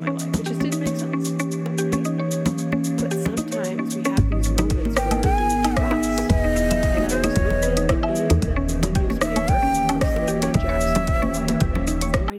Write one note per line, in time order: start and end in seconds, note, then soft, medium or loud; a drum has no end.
0.00 4.18 E3 medium
0.00 1.07 D#5 medium
0.07 0.19 C#4 loud
0.16 4.18 A#3 medium
0.16 4.17 G4 medium
0.16 cabasa medium
0.34 high conga medium
0.34 low conga medium
0.34 cabasa soft
0.46 0.60 G4 medium
0.46 cabasa soft
0.60 0.71 C#4 medium
0.60 high conga medium
0.72 0.86 D#4 medium
0.72 cabasa medium
0.86 1.12 C#5 medium
0.86 5.03 C#5 medium
0.86 high conga medium
0.86 cabasa soft
0.99 cabasa soft
1.13 1.38 C#4 medium
1.25 cabasa medium
1.39 1.51 C#4 medium
1.39 cabasa soft
1.52 cabasa soft
1.66 high bongo medium
1.78 1.92 G4 medium
1.78 cabasa medium
1.92 2.04 C#4 medium
1.92 high bongo medium
1.92 high conga medium
1.92 cabasa soft
2.05 2.19 D#4 medium
2.05 cabasa soft
2.19 2.45 C#5 medium
2.31 cabasa medium
2.46 2.71 C#4 medium
2.46 high conga medium
2.46 low conga medium
2.46 cabasa soft
2.58 cabasa soft
2.72 2.84 C#4 loud
2.72 high conga medium
2.84 cabasa medium
2.98 high bongo medium
2.98 high conga medium
2.98 cabasa soft
3.11 3.25 G4 medium
3.11 cabasa soft
3.25 3.36 C#4 medium
3.25 low conga medium
3.37 3.51 D#4 medium
3.37 high conga medium
3.37 cabasa medium
3.52 3.77 C#5 medium
3.52 cabasa soft
3.64 cabasa soft
3.79 4.04 C#4 medium
3.91 cabasa medium
4.05 4.17 C#4 loud
4.05 high bongo medium
4.05 cabasa soft
4.17 6.23 G#1 loud
4.17 6.30 D#3 medium
4.17 kick loud
4.17 closed hi-hat soft
4.17 cabasa soft
4.32 4.57 D#4 medium
4.38 8.42 B3 medium
4.38 6.30 A#4 medium
4.44 cabasa medium
4.49 8.42 G#4 loud
4.58 4.70 D#4 medium
4.58 closed hi-hat medium
4.58 low conga loud
4.58 cabasa soft
4.70 kick loud
4.70 closed hi-hat soft
4.70 cabasa soft
4.85 high conga medium
4.97 5.11 B4 medium
4.97 5.22 G5 loud
4.97 cross-stick medium
4.97 cabasa medium
5.11 5.22 D#4 medium
5.11 closed hi-hat medium
5.11 high conga medium
5.11 cabasa soft
5.11 low woodblock medium
5.23 5.37 G#4 medium
5.23 5.35 G5 loud
5.23 kick medium
5.23 closed hi-hat soft
5.23 cabasa soft
5.35 5.79 G#5 loud
5.35 5.63 G#5 medium
5.50 cabasa medium
5.64 5.90 D#4 medium
5.64 closed hi-hat medium
5.64 high conga soft
5.64 cabasa soft
5.64 low woodblock medium
5.77 6.30 E5 loud
5.77 kick loud
5.77 cross-stick medium
5.77 closed hi-hat soft
5.77 cabasa soft
5.91 6.03 D#4 loud
5.91 high bongo medium
6.03 cabasa medium
6.18 closed hi-hat medium
6.18 high bongo medium
6.18 cabasa soft
6.29 7.30 E1 loud
6.29 12.30 E3 medium
6.29 6.43 B4 medium
6.29 7.06 D#5 loud
6.29 kick loud
6.29 closed hi-hat soft
6.29 cabasa soft
6.44 6.55 D#4 medium
6.56 6.70 E4 medium
6.56 cabasa medium
6.70 12.30 D#3 medium
6.70 6.96 E5 medium
6.70 closed hi-hat medium
6.70 low conga medium
6.70 cabasa soft
6.83 kick loud
6.83 closed hi-hat soft
6.83 cabasa soft
6.89 8.42 B4 medium
6.97 7.22 D#4 medium
6.97 high conga medium
7.09 7.26 C5 medium
7.09 cabasa medium
7.24 7.35 D#4 loud
7.24 8.12 C#5 medium
7.24 closed hi-hat medium
7.24 high bongo medium
7.24 high conga medium
7.24 cabasa soft
7.36 7.96 E1 medium
7.36 kick medium
7.36 closed hi-hat soft
7.36 cabasa soft
7.50 low conga medium
7.63 7.76 B4 medium
7.63 cabasa medium
7.77 7.88 D#4 medium
7.77 closed hi-hat medium
7.77 high conga soft
7.77 cabasa soft
7.89 8.03 E4 medium
7.89 kick loud
7.89 cross-stick medium
7.89 closed hi-hat soft
7.89 cabasa soft
8.03 8.29 E5 medium
8.03 low woodblock medium
8.16 cabasa medium
8.30 8.38 E2 medium
8.30 8.42 D#4 medium
8.30 closed hi-hat medium
8.30 high bongo medium
8.30 cabasa soft
8.42 10.48 D#1 loud
8.42 kick loud
8.42 closed hi-hat soft
8.42 cabasa soft
8.48 12.30 A#3 medium
8.56 8.68 C#4 loud
8.69 cabasa medium
8.81 12.30 G4 medium
8.81 closed hi-hat medium
8.81 low conga loud
8.81 cabasa soft
8.95 9.09 G4 medium
8.95 kick loud
8.95 closed hi-hat soft
8.95 cabasa soft
9.10 9.21 C#4 medium
9.10 high conga medium
9.21 9.35 D#4 medium
9.21 9.50 E5 loud
9.21 cross-stick medium
9.21 cabasa medium
9.31 12.30 C#5 medium
9.36 9.61 C#5 medium
9.36 closed hi-hat soft
9.36 high conga medium
9.36 cabasa soft
9.36 low woodblock medium
9.48 10.01 G5 loud
9.48 kick loud
9.48 closed hi-hat soft
9.48 cabasa soft
9.62 9.88 C#4 medium
9.75 cabasa medium
9.89 10.01 C#4 loud
9.89 closed hi-hat medium
9.89 high conga soft
9.89 cabasa medium
9.89 low woodblock medium
10.01 10.40 D#5 loud
10.01 kick loud
10.01 cross-stick medium
10.01 closed hi-hat soft
10.01 cabasa soft
10.16 high bongo medium
10.28 10.42 G4 medium
10.28 cabasa medium
10.42 10.53 C#4 medium
10.42 10.53 C#5 medium
10.42 closed hi-hat medium
10.42 high bongo medium
10.42 cabasa soft
10.54 11.54 D#1 medium
10.54 10.68 D#4 medium
10.54 11.57 E5 loud
10.54 kick loud
10.54 closed hi-hat soft
10.54 cabasa soft
10.69 10.94 C#5 medium
10.81 high bongo soft
10.81 cabasa medium
10.95 11.21 C#4 medium
10.95 closed hi-hat medium
10.95 low conga medium
10.95 cabasa soft
11.07 kick loud
11.07 closed hi-hat soft
11.07 cabasa soft
11.22 11.34 C#4 loud
11.22 high conga medium
11.34 cabasa medium
11.48 closed hi-hat medium
11.48 high bongo medium
11.48 high conga medium
11.48 cabasa soft
11.60 12.21 D#1 medium
11.60 11.74 G4 medium
11.60 kick loud
11.60 closed hi-hat soft
11.60 cabasa soft
11.75 11.86 C#4 medium
11.75 low conga medium
11.87 12.01 D#4 medium
11.87 cabasa medium
12.01 12.27 C#5 medium
12.01 closed hi-hat medium
12.01 high conga soft
12.01 cabasa soft
12.14 kick loud
12.14 cross-stick medium
12.14 closed hi-hat soft
12.14 cabasa soft